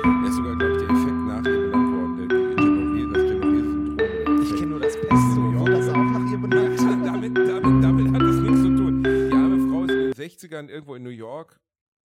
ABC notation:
X:1
M:9/8
L:1/8
Q:3/8=71
K:Em
V:1 name="Glockenspiel"
d' z8 | z8 z | z8 z | z8 z |]
V:2 name="Marimba"
B,2 G B,2 G B,2 F | D2 F D2 A D2 A | B,2 F B,2 F B,2 F | C2 E C2 G C2 G |]
V:3 name="Upright bass" clef=bass
E,,8- E,, | D,,8- D,, | B,,,8- B,,, | C,,8- C,, |]